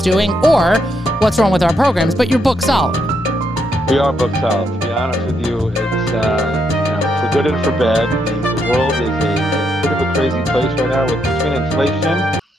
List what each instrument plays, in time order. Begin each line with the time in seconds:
Already playing: fingered electric bass F2, grand piano G4 A#4 D5 G5
0.11 grand piano G3 A3 D#4, cowbell, high conga, claves, maracas
0.28 grand piano D#5 A5 C6 D#6, high conga, maracas
0.44 fingered electric bass A#1, grand piano D5 D6, cowbell, high conga, maracas
0.59 grand piano C5 F5 C6, high conga, maracas
0.74 grand piano A#3 C4 D4, cowbell, high conga, claves, maracas
0.90 high conga, maracas
1.06 grand piano D5 F5 A#5 D6, cowbell, high conga, maracas
1.21 fingered electric bass D#2, cowbell, high conga, low conga, claves, maracas
1.37 grand piano G3 A#3 D#4, cowbell, high conga, maracas
1.53 high conga, maracas
1.68 fingered electric bass G2, cowbell, high conga, maracas
1.84 cowbell, claves, maracas
2.00 grand piano A3 A#3 F4, cowbell, high conga, maracas
2.15 high conga, maracas
2.31 cowbell, high conga, claves, maracas
2.47 fingered electric bass F2, maracas
2.62 grand piano G3 A3 D#4 C6, cowbell, high conga, claves, maracas
2.78 grand piano D6, high conga, maracas
2.94 fingered electric bass A#1, grand piano D#6, cowbell, high conga, maracas
3.09 grand piano E6, high conga, maracas
3.25 grand piano A#3 C4 D4 D6, cowbell, high conga, claves, maracas
3.41 grand piano C6, high conga, maracas
3.56 grand piano A#5, cowbell, high conga, maracas
3.72 fingered electric bass D#2, grand piano A5, cowbell, high conga, low conga, claves, maracas
3.87 grand piano G3 A#3 D#4 G5, cowbell, high conga, low conga, maracas
4.03 grand piano A#4, high conga, maracas
4.18 fingered electric bass G2, grand piano D#5, cowbell, high conga, maracas
4.33 grand piano G5, cowbell, high conga, claves, maracas
4.49 grand piano A3 A#3 F4 F5, cowbell, high conga, maracas
4.66 grand piano A4, high conga, maracas
4.81 grand piano D5, cowbell, high conga, claves, maracas
4.97 fingered electric bass F2, grand piano F5, maracas
5.13 grand piano G3 A3 D#4 D#5, cowbell, high conga, claves, maracas
5.28 high conga, maracas
5.44 fingered electric bass A#1, cowbell, low conga, maracas
5.59 low conga, maracas
5.75 trumpet section F4 C5, cowbell, high conga, claves, maracas
5.91 grand piano F3 F4 A#4, high conga, maracas
6.07 cowbell, high conga, maracas
6.22 fingered electric bass D#2, grand piano G3 G4 A#4, trumpet section A#4 F5, cowbell, high conga, low conga, claves, maracas
6.38 cowbell, high conga, maracas
6.53 grand piano D#3 D#4 D#5, high conga, maracas
6.69 fingered electric bass G2, grand piano D#3 D#4 D#5, trumpet section G4 A#4 D#5, cowbell, high conga, maracas
6.85 cowbell, claves, maracas
7.01 grand piano D3 D4 D5, trumpet section A#4 D5 G5, cowbell, high conga, maracas
7.16 high conga, maracas
7.32 grand piano F3 F4 G4, cowbell, high conga, claves, maracas
7.48 fingered electric bass F2, trumpet section A4 C5 D#5, maracas
7.63 grand piano D#3 D#4 D#5, cowbell, high conga, claves, maracas
7.79 grand piano A3 A4 C5, trumpet section D5, high conga, maracas
7.95 fingered electric bass A#1, trumpet section D#4 A4 C5, cowbell, high conga, maracas
8.10 grand piano D3 D4 D5, high conga, maracas
8.27 cowbell, claves, maracas
8.42 grand piano F3 F4 A#4, trumpet section D5, high conga, maracas
8.57 trumpet section F5, cowbell, high conga, maracas
8.73 fingered electric bass D#2, grand piano G3 G4 A#4, trumpet section A5, cowbell, high conga, low conga, claves, maracas
8.89 trumpet section A#4 D#5 G5, cowbell, high conga, maracas
9.04 grand piano D#3 D#4 D#5, trumpet section A#4 F5, high conga, maracas
9.20 fingered electric bass G2, grand piano D#3 D#4 D#5, cowbell, high conga, maracas
9.36 trumpet section A#4 D5 G5, cowbell, high conga, claves, maracas
9.51 grand piano D3 D4 D5, cowbell, high conga, maracas
9.67 high conga, maracas
9.83 grand piano F3 F4 G4, trumpet section A#4 D5 F5, cowbell, high conga, claves, maracas
9.99 fingered electric bass F2, maracas
10.14 grand piano D#3 D#4 D#5, trumpet section A4 C5 D#5, cowbell, high conga, claves, maracas
10.30 grand piano A3 A4 C5, trumpet section D#5, high conga, maracas
10.46 fingered electric bass A#1, trumpet section A4 C5 F5, cowbell, high conga, maracas
10.62 grand piano D3 D4 D5, high conga, maracas
10.77 trumpet section F4 C5, cowbell, claves, maracas
10.92 grand piano F3 F4 A#4, high conga, maracas
11.08 cowbell, high conga, maracas
11.23 fingered electric bass D#2, grand piano G3 G4 A#4, trumpet section A#4 F5, cowbell, high conga, low conga, claves, maracas
11.39 cowbell, high conga, maracas
11.55 grand piano D#3 D#4 D#5, high conga, maracas
11.71 fingered electric bass G2, grand piano D#3 D#4 D#5, trumpet section G4 A#4 D#5, cowbell, high conga, maracas
11.86 cowbell, high conga, claves, maracas
12.02 grand piano D3 D4 D5, trumpet section A#4 D5 G5, cowbell, high conga, maracas
12.18 high conga, maracas
12.33 grand piano F3 F4 G4, cowbell, high conga, claves, maracas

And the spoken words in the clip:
doing, or what's wrong with our programs? But you're book solid. We are booked solid. To be honest with you, it's uh, you know for good and for bad. The the world is a, a bit of a crazy place right now with between inflation